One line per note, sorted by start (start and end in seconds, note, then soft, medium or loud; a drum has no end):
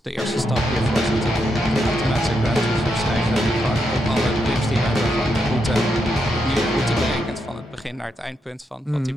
0.18 snare medium
0.37 mid tom medium
0.56 0.75 D1 medium
0.56 0.75 D2 medium
0.56 0.75 A2 loud
0.56 0.77 D3 medium
0.56 kick loud
0.56 china medium
0.76 0.85 D1 medium
0.76 0.85 D2 medium
0.76 0.85 A2 medium
0.76 kick loud
0.86 0.96 D1 medium
0.86 0.95 D2 medium
0.86 0.96 A2 medium
0.86 kick medium
0.95 1.05 D#1 medium
0.95 1.06 D#2 medium
0.95 1.06 A#2 medium
0.95 snare loud
0.95 china medium
1.06 1.15 D1 medium
1.06 1.15 D2 medium
1.06 1.15 A2 medium
1.06 kick medium
1.16 1.25 D1 medium
1.16 1.26 D2 medium
1.16 1.25 A2 medium
1.16 kick medium
1.26 1.35 A1 loud
1.26 1.36 A2 medium
1.26 1.36 E3 loud
1.26 kick medium
1.35 1.55 D1 medium
1.35 1.53 D2 medium
1.35 1.53 A2 medium
1.35 kick medium
1.35 china medium
1.55 1.65 A#1 medium
1.55 1.66 A#2 medium
1.55 1.66 F3 loud
1.55 kick loud
1.65 1.75 D1 medium
1.65 1.75 D2 medium
1.65 1.75 A2 medium
1.65 kick medium
1.75 1.85 D1 medium
1.75 1.85 D2 medium
1.75 1.86 A2 medium
1.75 snare loud
1.75 china medium
1.85 2.04 G#1 medium
1.85 2.05 G#2 medium
1.85 2.05 D#3 loud
1.85 2.06 G#3 loud
1.85 kick loud
2.05 2.15 D1 medium
2.05 2.16 D2 medium
2.05 2.15 A2 medium
2.05 kick medium
2.15 2.25 A1 loud
2.15 2.26 A2 medium
2.15 2.26 E3 loud
2.15 kick loud
2.15 china medium
2.25 2.44 D1 medium
2.25 2.42 D2 medium
2.25 2.42 A2 medium
2.25 kick medium
2.45 2.55 D1 medium
2.45 2.54 D2 medium
2.45 2.55 A2 medium
2.45 kick medium
2.55 2.75 A#1 medium
2.55 2.75 A#2 medium
2.55 2.75 F3 loud
2.55 2.75 A#3 medium
2.55 snare loud
2.55 china medium
2.76 2.85 D1 medium
2.76 2.85 D2 medium
2.76 2.84 A2 medium
2.76 kick medium
2.85 3.04 A1 medium
2.85 3.05 A2 medium
2.85 3.05 E3 loud
2.85 3.06 A3 loud
2.85 kick medium
2.97 china medium
3.06 3.15 D1 medium
3.06 3.15 D2 medium
3.06 3.16 A2 medium
3.06 kick medium
3.16 3.25 A#1 medium
3.16 3.25 A#2 medium
3.16 3.25 F3 loud
3.16 kick medium
3.25 3.35 D1 medium
3.25 3.35 D2 medium
3.25 3.35 A2 medium
3.25 kick medium
3.36 3.45 D1 medium
3.36 3.45 D2 medium
3.36 3.45 A2 medium
3.36 snare loud
3.36 china medium
3.45 3.64 D1 loud
3.45 3.64 D2 loud
3.45 3.65 A2 medium
3.45 3.66 D3 loud
3.45 kick loud
3.65 3.75 D1 medium
3.65 3.74 D2 medium
3.65 3.75 A2 medium
3.65 kick medium
3.75 3.95 D1 loud
3.75 3.95 D2 medium
3.75 3.95 A2 loud
3.75 3.96 D3 medium
3.75 kick loud
3.75 china medium
3.96 4.05 D1 medium
3.96 4.04 D2 medium
3.96 4.05 A2 medium
3.96 kick loud
4.06 4.15 D1 medium
4.06 4.16 D2 medium
4.06 4.16 A2 medium
4.06 kick medium
4.16 4.25 D#1 loud
4.16 4.25 D#2 loud
4.16 4.25 A#2 loud
4.16 snare loud
4.16 china medium
4.25 4.35 D1 medium
4.25 4.34 D2 medium
4.25 4.34 A2 medium
4.25 kick loud
4.35 4.45 D1 medium
4.35 4.45 D2 medium
4.35 4.44 A2 medium
4.35 kick medium
4.45 4.55 A1 medium
4.45 4.54 A2 loud
4.45 4.55 E3 loud
4.45 kick medium
4.55 4.75 D1 medium
4.55 4.72 D2 medium
4.55 4.72 A2 medium
4.55 kick loud
4.55 china medium
4.76 4.85 A#1 medium
4.76 4.85 A#2 loud
4.76 4.85 F3 medium
4.76 kick loud
4.85 4.95 D1 medium
4.85 4.95 D2 medium
4.85 4.96 A2 medium
4.85 kick medium
4.95 5.05 D1 medium
4.95 5.06 D2 medium
4.95 5.06 A2 medium
4.95 snare loud
4.95 china medium
5.05 5.24 G#1 loud
5.05 5.26 G#2 medium
5.05 5.26 D#3 loud
5.05 5.26 G#3 loud
5.05 kick loud
5.25 5.35 D1 medium
5.25 5.36 D2 medium
5.25 5.35 A2 medium
5.25 kick medium
5.35 5.45 A1 loud
5.35 5.46 A2 medium
5.35 5.46 E3 loud
5.35 kick loud
5.35 china medium
5.46 5.65 D1 medium
5.46 5.62 D2 medium
5.46 5.63 A2 medium
5.46 kick medium
5.66 5.75 D1 medium
5.66 5.76 D2 medium
5.66 5.76 A2 medium
5.66 kick medium
5.75 5.95 A#1 medium
5.75 5.96 A#2 medium
5.75 5.96 F3 loud
5.75 5.96 A#3 loud
5.75 snare loud
5.75 china medium
5.96 6.05 D1 medium
5.96 6.06 D2 medium
5.96 6.05 A2 medium
5.96 kick medium
6.06 6.15 A1 medium
6.06 6.16 A2 loud
6.06 6.16 E3 loud
6.06 kick medium
6.16 6.25 F1 medium
6.16 6.26 F2 loud
6.16 6.26 C3 loud
6.16 kick loud
6.16 china medium
6.26 6.54 D#1 medium
6.26 6.56 D#2 medium
6.26 6.56 A#2 loud
6.26 6.56 D#3 loud
6.26 kick medium
6.56 6.66 G1 medium
6.56 6.66 G2 loud
6.56 6.66 D3 loud
6.56 snare loud
6.56 china medium
6.66 6.76 G#1 medium
6.66 6.76 G#2 loud
6.66 6.76 D#3 loud
6.76 6.95 A#1 loud
6.76 6.96 A#2 medium
6.76 6.97 F3 medium
6.76 6.97 A#3 loud
6.76 snare medium
6.96 7.15 D1 loud
6.96 7.13 D2 medium
6.96 7.13 A2 loud
6.96 7.13 D3 loud
6.96 snare loud
6.96 floor tom loud
6.96 crash medium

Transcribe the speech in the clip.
de eerste stap hiervoor, is natuurlijk een, een automatische ground truth schrijven die gewoon op alle clips die we hebben, gewoon de route, opnieuw een route berekent van het begin naar het eindpunt van wat die Mhm.